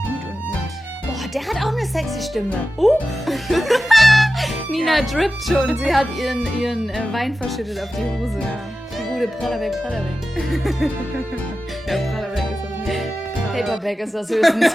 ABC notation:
X:1
M:4/4
L:1/8
Q:"Swing" 1/4=122
K:Cmix
V:1 name="Violin"
a b g ^f =f z3 | d F A d e g a f | (3e g b d' c' ^c' d' e' c' | d'4 z4 |
E8 | F8 | G8 |]
V:2 name="Steel-string acoustic guitar"
z8 | z8 | z8 | z6 z f |
e2 c2 e2 d c- | c B2 A4 d | e2 g2 e2 f g |]
V:3 name="Steel-string acoustic guitar"
[D,F,CDA] z [D,F,CDA] z [D,F,CDA] z [D,F,CDA] z | [D,F,=B,DG] z [D,F,B,DG] z [D,F,B,DG] z [D,F,B,DG] z | [C,G,B,EG] z [C,G,B,EG] z [^C,E,A,^CG] z [C,E,A,CG] z | [D,F,CDA] z [D,F,CDA] z [D,F,=B,DG] z [D,F,B,DG] z |
[C,G,B,EG] z [C,G,B,EG] z [C,G,B,EG] z [C,G,B,EG] z | [F,C_EA] z [F,CEA] z [F,CEA] z [F,CEA] z | [C,G,B,EG] z [C,G,B,EG] z [C,G,B,EG] z [C,G,B,EG] z |]
V:4 name="Upright bass" clef=bass
F,,2 E,,2 D,,2 C,,2 | G,,,2 A,,,2 =B,,,2 D,,2 | C,,2 B,,,2 A,,,2 ^C,,2 | D,,2 F,,2 G,,2 D,,2 |
C,,2 A,,,2 B,,,2 G,,,2 | F,,,2 C,,2 A,,,2 B,,,2 | C,, z D,,2 E,,2 G,, z |]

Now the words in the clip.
Beat und mit Oh, der hat auch eine sexy Stimme. Uh. Nina ja. drippt schon. Sie hat ihren, ihren äh, Wein verschüttet auf die Hose. Ja. Die gute Prada weg. ja, Prada weg ist das nicht. Prada. Paperback ist das höchstens.